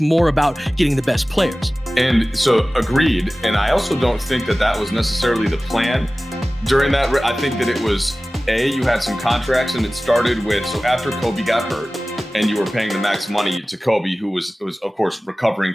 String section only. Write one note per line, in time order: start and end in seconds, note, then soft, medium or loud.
0.18 7.82 F2 medium
0.18 7.82 F3 medium
0.18 7.82 C4 medium
0.18 7.82 C5 medium
7.86 13.57 F2 medium
7.86 13.57 F3 medium
7.86 13.57 C4 medium
7.86 13.57 C5 medium